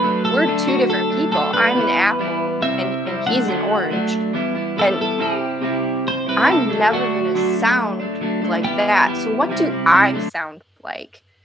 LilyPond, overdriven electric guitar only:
\new Staff \with { instrumentName = "Overdriven electric guitar" } { \time 4/4 \key d \mixolydian \tempo 4 = 139 <d fis a d'>4 <d fis a d'>4. <fis a d'>8 <d fis a d'>8 <fis a d'>8 | <e g b e'>4 <e g b e'>4 <c g c' e'>8 <g c' e'>8 <c g c' e'>8 <d fis a d'>8 | <d fis a d'>4 <d fis a d'>4 <e g b e'>8 <g b e'>8 <e g b e'>8 <g b e'>8 | <c g c' e'>4 <c g c' e'>4. <g c' e'>8 <c g c' e'>8 <d fis a d'>8 |
<d fis a d'>4 <d fis a d'>4. <fis a d'>8 <d fis a d'>8 <fis a d'>8 | <e g b e'>4 <e g b e'>4 <c g c' e'>8 <g c' e'>8 <c g c' e'>8 <d fis a d'>8 | }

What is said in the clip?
we're two different people. I'm an apple and and he's an orange. And I'm never going to sound like that. So what do I sound like?